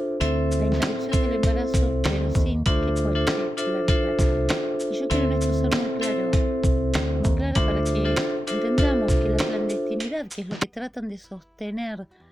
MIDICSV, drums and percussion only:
0, 0, Header, 1, 2, 480
1, 0, Start_track
1, 0, Key_signature, -1, "minor"
1, 0, Tempo, 612245
1, 165, Time_signature, 4, 2, 24, 8
1, 8339, End_track
2, 0, Start_track
2, 0, Title_t, "Drums"
2, 164, Note_on_c, 9, 42, 78
2, 242, Note_off_c, 9, 42, 0
2, 403, Note_on_c, 9, 82, 60
2, 481, Note_off_c, 9, 82, 0
2, 564, Note_on_c, 9, 38, 35
2, 641, Note_on_c, 9, 26, 62
2, 642, Note_off_c, 9, 38, 0
2, 643, Note_on_c, 9, 42, 80
2, 648, Note_on_c, 9, 38, 122
2, 651, Note_on_c, 9, 40, 98
2, 720, Note_off_c, 9, 26, 0
2, 721, Note_off_c, 9, 42, 0
2, 727, Note_off_c, 9, 38, 0
2, 729, Note_off_c, 9, 40, 0
2, 886, Note_on_c, 9, 42, 57
2, 886, Note_on_c, 9, 82, 59
2, 889, Note_on_c, 9, 36, 90
2, 965, Note_off_c, 9, 42, 0
2, 965, Note_off_c, 9, 82, 0
2, 967, Note_off_c, 9, 36, 0
2, 1123, Note_on_c, 9, 36, 91
2, 1124, Note_on_c, 9, 42, 88
2, 1202, Note_off_c, 9, 36, 0
2, 1202, Note_off_c, 9, 42, 0
2, 1363, Note_on_c, 9, 36, 86
2, 1368, Note_on_c, 9, 42, 57
2, 1368, Note_on_c, 9, 82, 61
2, 1441, Note_off_c, 9, 36, 0
2, 1446, Note_off_c, 9, 42, 0
2, 1446, Note_off_c, 9, 82, 0
2, 1599, Note_on_c, 9, 42, 74
2, 1605, Note_on_c, 9, 26, 64
2, 1611, Note_on_c, 9, 38, 117
2, 1613, Note_on_c, 9, 40, 95
2, 1677, Note_off_c, 9, 42, 0
2, 1684, Note_off_c, 9, 26, 0
2, 1689, Note_off_c, 9, 38, 0
2, 1692, Note_off_c, 9, 40, 0
2, 1840, Note_on_c, 9, 82, 52
2, 1843, Note_on_c, 9, 36, 93
2, 1918, Note_off_c, 9, 82, 0
2, 1922, Note_off_c, 9, 36, 0
2, 2083, Note_on_c, 9, 42, 80
2, 2085, Note_on_c, 9, 36, 102
2, 2161, Note_off_c, 9, 42, 0
2, 2164, Note_off_c, 9, 36, 0
2, 2322, Note_on_c, 9, 82, 57
2, 2400, Note_off_c, 9, 82, 0
2, 2562, Note_on_c, 9, 42, 77
2, 2563, Note_on_c, 9, 26, 64
2, 2567, Note_on_c, 9, 38, 126
2, 2569, Note_on_c, 9, 40, 99
2, 2640, Note_off_c, 9, 42, 0
2, 2642, Note_off_c, 9, 26, 0
2, 2646, Note_off_c, 9, 38, 0
2, 2648, Note_off_c, 9, 40, 0
2, 2806, Note_on_c, 9, 42, 56
2, 2806, Note_on_c, 9, 82, 58
2, 2884, Note_off_c, 9, 42, 0
2, 2884, Note_off_c, 9, 82, 0
2, 3043, Note_on_c, 9, 36, 91
2, 3043, Note_on_c, 9, 42, 93
2, 3122, Note_off_c, 9, 36, 0
2, 3122, Note_off_c, 9, 42, 0
2, 3282, Note_on_c, 9, 36, 86
2, 3287, Note_on_c, 9, 38, 38
2, 3287, Note_on_c, 9, 82, 57
2, 3361, Note_off_c, 9, 36, 0
2, 3365, Note_off_c, 9, 38, 0
2, 3366, Note_off_c, 9, 82, 0
2, 3518, Note_on_c, 9, 42, 78
2, 3526, Note_on_c, 9, 26, 66
2, 3530, Note_on_c, 9, 38, 114
2, 3533, Note_on_c, 9, 40, 92
2, 3597, Note_off_c, 9, 42, 0
2, 3604, Note_off_c, 9, 26, 0
2, 3609, Note_off_c, 9, 38, 0
2, 3611, Note_off_c, 9, 40, 0
2, 3761, Note_on_c, 9, 82, 53
2, 3839, Note_off_c, 9, 82, 0
2, 4005, Note_on_c, 9, 42, 80
2, 4083, Note_off_c, 9, 42, 0
2, 4243, Note_on_c, 9, 82, 57
2, 4322, Note_off_c, 9, 82, 0
2, 4481, Note_on_c, 9, 26, 63
2, 4483, Note_on_c, 9, 42, 78
2, 4488, Note_on_c, 9, 38, 126
2, 4491, Note_on_c, 9, 40, 100
2, 4559, Note_off_c, 9, 26, 0
2, 4561, Note_off_c, 9, 42, 0
2, 4567, Note_off_c, 9, 38, 0
2, 4569, Note_off_c, 9, 40, 0
2, 4727, Note_on_c, 9, 42, 61
2, 4727, Note_on_c, 9, 82, 59
2, 4805, Note_off_c, 9, 42, 0
2, 4805, Note_off_c, 9, 82, 0
2, 4964, Note_on_c, 9, 36, 91
2, 4964, Note_on_c, 9, 42, 90
2, 5042, Note_off_c, 9, 36, 0
2, 5042, Note_off_c, 9, 42, 0
2, 5202, Note_on_c, 9, 36, 89
2, 5207, Note_on_c, 9, 82, 58
2, 5280, Note_off_c, 9, 36, 0
2, 5285, Note_off_c, 9, 82, 0
2, 5438, Note_on_c, 9, 42, 77
2, 5444, Note_on_c, 9, 26, 67
2, 5450, Note_on_c, 9, 38, 115
2, 5452, Note_on_c, 9, 40, 97
2, 5516, Note_off_c, 9, 42, 0
2, 5523, Note_off_c, 9, 26, 0
2, 5528, Note_off_c, 9, 38, 0
2, 5530, Note_off_c, 9, 40, 0
2, 5678, Note_on_c, 9, 82, 55
2, 5683, Note_on_c, 9, 36, 88
2, 5757, Note_off_c, 9, 82, 0
2, 5761, Note_off_c, 9, 36, 0
2, 5921, Note_on_c, 9, 42, 83
2, 5924, Note_on_c, 9, 36, 102
2, 6000, Note_off_c, 9, 42, 0
2, 6003, Note_off_c, 9, 36, 0
2, 6161, Note_on_c, 9, 82, 60
2, 6239, Note_off_c, 9, 82, 0
2, 6400, Note_on_c, 9, 42, 76
2, 6401, Note_on_c, 9, 26, 65
2, 6406, Note_on_c, 9, 38, 127
2, 6408, Note_on_c, 9, 40, 95
2, 6479, Note_off_c, 9, 26, 0
2, 6479, Note_off_c, 9, 42, 0
2, 6485, Note_off_c, 9, 38, 0
2, 6487, Note_off_c, 9, 40, 0
2, 6644, Note_on_c, 9, 42, 58
2, 6644, Note_on_c, 9, 82, 60
2, 6723, Note_off_c, 9, 42, 0
2, 6723, Note_off_c, 9, 82, 0
2, 6882, Note_on_c, 9, 42, 89
2, 6883, Note_on_c, 9, 36, 90
2, 6961, Note_off_c, 9, 36, 0
2, 6961, Note_off_c, 9, 42, 0
2, 7122, Note_on_c, 9, 36, 88
2, 7127, Note_on_c, 9, 38, 37
2, 7127, Note_on_c, 9, 82, 61
2, 7201, Note_off_c, 9, 36, 0
2, 7205, Note_off_c, 9, 38, 0
2, 7206, Note_off_c, 9, 82, 0
2, 7358, Note_on_c, 9, 42, 79
2, 7365, Note_on_c, 9, 26, 67
2, 7370, Note_on_c, 9, 38, 114
2, 7373, Note_on_c, 9, 40, 95
2, 7436, Note_off_c, 9, 42, 0
2, 7443, Note_off_c, 9, 26, 0
2, 7449, Note_off_c, 9, 38, 0
2, 7451, Note_off_c, 9, 40, 0
2, 7600, Note_on_c, 9, 82, 54
2, 7679, Note_off_c, 9, 82, 0
2, 7842, Note_on_c, 9, 42, 81
2, 7920, Note_off_c, 9, 42, 0
2, 8082, Note_on_c, 9, 82, 59
2, 8160, Note_off_c, 9, 82, 0
2, 8241, Note_on_c, 9, 38, 37
2, 8319, Note_off_c, 9, 38, 0
2, 8339, End_track
0, 0, End_of_file